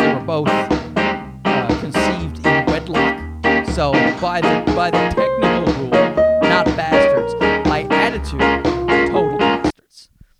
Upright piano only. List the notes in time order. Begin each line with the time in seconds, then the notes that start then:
0.46 G#3 C4 D#4 G4
0.96 G#3 C4 D#4 G4
1.46 G#3 C4 D#4 G4
1.96 G#3 C4 D#4 G4
2.45 A#3 C#4 D#4 G4
2.94 A#3 C#4 D#4 G4
3.45 A#3 C#4 D#4 G4
3.94 A#3 C#4 D#4 G4
4.43 A#3 D#4 F4 G#4
4.93 A#3 D#4 F4 G#4
5.42 A#3 D#4 F4 G#4
5.91 A#3 D#4 F4 G#4
6.41 C#4 D#4 G4 A#4
6.91 C#4 D#4 G4 A#4
7.41 C#4 D#4 G4 A#4
7.90 C#4 D#4 G4 A#4
8.40 C#4 F4 G#4 A#4
8.90 C#4 F4 G#4 A#4
9.40 C#4 F4 G#4 A#4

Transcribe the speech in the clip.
They were both uh, conceived in wedlock. So by the by the technical rule, not bastards. By attitude, total bastards.